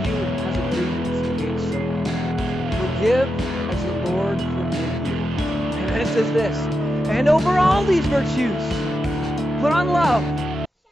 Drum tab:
HH |x-x-x-x-x-x-x-x-|x-x-x-x-x-x-x-x-|x-x-x-x-x-x-x-x-|x-x-x-x-x-x-x-x-|
SD |----o--o----o---|----o-------o---|----o-------o---|----o--o----o---|
BD |o--o----------o-|o---o-o---------|o--o----------o-|o---o-o---------|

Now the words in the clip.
you has a grievance against someone, forgive as the Lord forgave you. And then it says this, and over all these virtues, put on love.